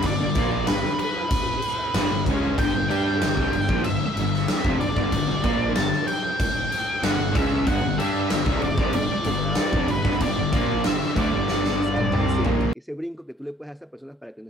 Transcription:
<<
  \new Staff \with { instrumentName = "Lead electric guitar" } { \time 4/4 \key c \lydian \tempo 4 = 94 d''4 b'8 b'2 r8 | g''8 g''4. e''4. d''8~ | d''4 a''8 g''4. fis''8 e''8 | fis''8 e''4 d''8 d''4. b'8 |
d''4 e''8 d''2 r8 | }
  \new Staff \with { instrumentName = "Distorted electric guitar" } { \clef bass \time 4/4 \key c \lydian <g, d>16 <g, d>16 <bes, f bes>8 <g, d>16 r4. r16 <g, d>16 <g, d>16 <cis aes cis'>8 | <g, d>16 <g, d>16 <g d' g'>8 <g, d>16 <c g>16 <g, d>16 <bes, f>16 <g, d>16 r16 <g, d>8 r16 <f, c>16 <g, d>16 <g, d>16 | <g, d>16 <g, d>16 <bes, f bes>8 <g, d>16 r4. r16 <g, d>16 <g, d>16 <cis aes cis'>8 | <g, d>16 <g, d>16 <g d' g'>8 <g, d>16 <c g>16 <g, d>16 <bes, f>16 <g, d>16 r16 <g, d>8 r16 <f, c>16 <g, d>16 <g, d>16 |
<g, d>16 <g, d>16 <bes, f bes>8 <g, d>16 r16 <d a>16 <g, d g>4~ <g, d g>16 <c g c'>8 <bes, f bes>8 | }
  \new Staff \with { instrumentName = "Distorted electric guitar" } { \clef bass \time 4/4 \key c \lydian <g, d>16 <g, d>16 <bes, f bes>8 <g, d>16 r4. r16 <g, d>16 <g, d>16 <cis aes cis'>8 | <g, d>16 <g, d>16 <g d' g'>8 <g, d>16 <c g>16 <g, d>16 <bes, f>16 <g, d>16 r16 <g, d>8 r16 <f, c>16 <g, d>16 <g, d>16 | <g, d>16 <g, d>16 <bes, f bes>8 <g, d>16 r4. r16 <g, d>16 <g, d>16 <cis aes cis'>8 | <g, d>16 <g, d>16 <g d' g'>8 <g, d>16 <c g>16 <g, d>16 <bes, f>16 <g, d>16 r16 <g, d>8 r16 <f, c>16 <g, d>16 <g, d>16 |
<g, d>16 <g, d>16 <bes, f bes>8 <g, d>16 r16 <d a>16 <g, d g>4~ <g, d g>16 <c g c'>8 <bes, f bes>8 | }
  \new Staff \with { instrumentName = "Picked electric bass" } { \clef bass \time 4/4 \key c \lydian g,,16 g,,16 bes,,8 g,,16 r4. r16 g,,16 g,,16 cis,8 | g,,16 g,,16 g,8 g,,16 c,16 g,,16 bes,,16 g,,16 r16 g,,8 r16 f,,16 g,,16 g,,16 | g,,16 g,,16 bes,,8 g,,16 r4. r16 g,,16 g,,16 cis,8 | g,,16 g,,16 g,8 g,,16 c,16 g,,16 bes,,16 g,,16 r16 g,,8 r16 f,,16 g,,16 g,,16 |
g,,16 g,,16 bes,,8 g,,16 r16 d,16 g,,4~ g,,16 c,8 bes,,8 | }
  \new DrumStaff \with { instrumentName = "Drums" } \drummode { \time 4/4 <cymc bd>8 <cymc bd>8 <cymc sn>16 sn16 cymc8 <cymc bd>8 cymc8 <cymc sn>8 <cymc bd>8 | <cymc bd>8 cymc8 <cymc sn>16 <bd sn>16 cymc16 bd16 cymc8 cymc16 sn16 <cymc sn>16 bd16 cymc16 bd16 | <cymc bd>8 <cymc bd>8 <cymc sn>16 sn16 cymc8 <cymc bd>8 cymc8 <cymc sn>8 <cymc bd>8 | <cymc bd>8 cymc8 <cymc sn>16 <bd sn>16 cymc16 bd16 cymc8 cymc8 <cymc sn>16 bd16 cymc16 bd16 |
<cymc bd>8 <cymc bd>8 <cymc sn>16 sn16 <cymc bd>8 sn16 sn8 tommh16 toml8 tomfh16 tomfh16 | }
>>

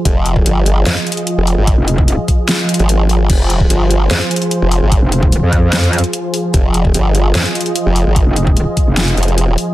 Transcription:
<<
  \new Staff \with { instrumentName = "Supersaw synth" } { \time 4/4 \key f \minor \tempo 4 = 148 << { ees''1~ | ees''1 | c''1~ | c''1 |
ees''1~ | ees''1 | } \\ { <f f' aes'>1~ | <f f' aes'>1~ | <f f' aes'>1~ | <f f' aes'>1~ |
<f f' aes'>1~ | <f f' aes'>1 | } >> }
  \new Staff \with { instrumentName = "Wobble bass" } { \clef bass \time 4/4 \key f \minor r2 f,16 r4. r16 | r16 f,,4 r2 r8. | r2 f,16 r4. r16 | r16 f,,4 f,4. r4 r16 |
r2 f,16 r4. r16 | r16 f,,4 r8 f,,8. r4. | }
  \new Staff \with { instrumentName = "Wobble bass" } { \clef bass \time 4/4 \key f \minor f,,4 g,,4 r4 r16 f,,8 aes,,16~ | aes,,16 r2 r8 aes,,4~ aes,,16 | f,,4 g,,4 r4 r16 f,,8 aes,,16~ | aes,,16 r2. r8. |
f,,4 g,,4 r4 r16 f,,8 aes,,16~ | aes,,16 r2 r16 f,,4 r8 | }
  \new DrumStaff \with { instrumentName = "Drums" } \drummode { \time 4/4 <hh bd>8 hh16 bd16 hh8 hh8 <hh sn>16 hh16 hh32 hh32 hh16 hh8 hho8 | <hh bd>8 hh16 bd16 hh8 <hh bd>8 <hh sn>16 hh16 hh32 hh32 hh16 hh8 hho8 | <cymc hh bd>8 hh16 bd16 hh8 hh8 <hh sn>16 hh16 hh32 hh32 hh16 hh8 hho8 | <hh bd>8 hh16 bd16 hh8 <hh bd>8 <hh sn>16 hh16 hh32 hh32 hh16 hh8 hho8 |
<hh bd>8 hh16 bd16 hh8 hh8 <hh sn>16 hh16 hh32 hh32 hh16 hh8 hho8 | <hh bd>8 hh16 bd16 hh8 <hh bd>8 <hh sn>16 hh16 hh32 hh32 hh16 hh8 hho8 | }
>>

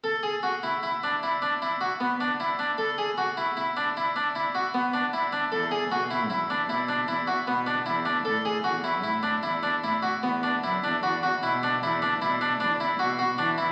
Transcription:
<<
  \new Staff \with { instrumentName = "Harpsichord" } { \time 7/4 \key e \mixolydian \tempo 4 = 153 a'8 gis'8 fis'8 e'8 e'8 d'8 e'8 d'8 e'8 fis'8 b8 d'8 e'8 d'8 | a'8 gis'8 fis'8 e'8 e'8 d'8 e'8 d'8 e'8 fis'8 b8 d'8 e'8 d'8 | a'8 gis'8 fis'8 e'8 e'8 d'8 e'8 d'8 e'8 fis'8 b8 d'8 e'8 d'8 | a'8 gis'8 fis'8 e'8 e'8 d'8 e'8 d'8 e'8 fis'8 b8 d'8 e'8 d'8 |
fis'8 fis'8 e'8 d'8 e'8 d'8 e'8 d'8 d'8 e'8 fis'8 fis'8 d'8 e'8 | }
  \new Staff \with { instrumentName = "Cello" } { \clef bass \time 7/4 \key e \mixolydian r1. r4 | r1. r4 | e,4 b,4 e,4 b,4 e,8 r8 b,4 e,4 | a,4 e,4 a,4 e,4 a,8 r8 e,4 fis,8 e,8 |
e,4 b,8 r8 e,4 b,4 e,4 b,4 e4 | }
>>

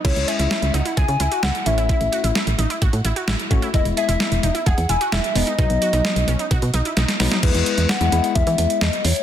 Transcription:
<<
  \new Staff \with { instrumentName = "Soft synth lead" } { \time 4/4 \key e \major \tempo 4 = 130 cis''8 e''8 e''8 fis''8 gis''8 gis''8 fis''8 e''8~ | e''4. r2 r8 | dis''8 e''4 e''8 fis''8 gis''8 e''8 dis''8~ | dis''2. r4 |
b'4 fis''4 e''4 dis''8 cis''8 | }
  \new Staff \with { instrumentName = "Synth arpeggio sound" } { \time 4/4 \key e \major e'8 gis'16 e'16 e'8 dis'16 e'16 gis'8 e'16 fis'16 e'8 cis'16 e'16 | e'8 fis'16 e'16 e'8 dis'16 e'16 fis'8 e'16 fis'16 e'8 cis'16 e'16 | e'8 gis'16 e'16 e'8 dis'16 e'16 gis'8 e'16 fis'16 e'8 b16 dis'16 | dis'8 fis'16 dis'16 dis'8 cis'16 dis'16 fis'8 dis'16 e'16 dis'8 b16 dis'16 |
r1 | }
  \new Staff \with { instrumentName = "Tine electric piano" } { \time 4/4 \key e \major <gis cis' e'>4. r2 <a cis' e'>8~ | <a cis' e'>4 r2 r8 <a cis' fis'>8 | <gis b e'>4. r2 <gis b dis'>8 | <fis b dis'>4. r2 <fis b dis'>8 |
<gis b e'>4 r16 <gis b e'>16 <gis b e'>4. r4 | }
  \new Staff \with { instrumentName = "FM bass" } { \clef bass \time 4/4 \key e \major cis,16 cis,16 r16 cis,16 r16 cis,16 cis,16 r16 cis,16 cis16 cis,16 r16 cis,16 r16 a,,8~ | a,,16 a,,16 r16 a,,16 r16 a,,16 a,,16 r16 a,,16 a,16 a,,16 r16 a,,16 r16 a,,16 r16 | e,,16 e,,16 r16 e,,16 r16 e,,16 e,,16 r16 e,,16 e,16 e,,16 r16 e,,16 r16 e,,16 r16 | b,,16 b,,16 r16 b,,16 r16 b,,16 b,,16 r16 b,,16 b,16 b,,16 r16 b,,16 r16 b,,16 r16 |
e,16 e,16 r16 e,16 r16 e,16 e,16 r16 e,16 e16 e,16 r16 e,16 r16 e,16 r16 | }
  \new DrumStaff \with { instrumentName = "Drums" } \drummode { \time 4/4 <cymc hh bd>16 hh16 hh16 hh16 <hh sn>16 hh16 hh16 hh16 <hh bd>16 hh16 hh16 hh16 <hh sn>16 hh16 hh16 hh16 | <hh bd>16 hh16 hh16 hh16 <hh sn>16 hh16 hh16 hh16 <hh bd>16 hh16 hh16 hh16 <hh sn>16 hh16 <hh bd>16 hh16 | <hh bd>16 hh16 hh16 hh16 <hh sn>16 hh16 hh16 hh16 <hh bd>16 hh16 hh16 hh16 <hh sn>16 hh16 hho16 hh16 | <hh bd>16 hh16 hh16 hh16 <hh sn>16 hh16 hh16 hh16 <hh bd>16 hh16 hh16 hh16 <hh sn>16 <hh sn>16 <hho sn>16 <hh sn>16 |
<cymc hh bd>16 hh16 hh16 hh16 <hh sn>16 hh16 hh16 hh16 <hh bd>16 hh16 hh16 hh16 <hh sn>16 hh16 hho16 hh16 | }
>>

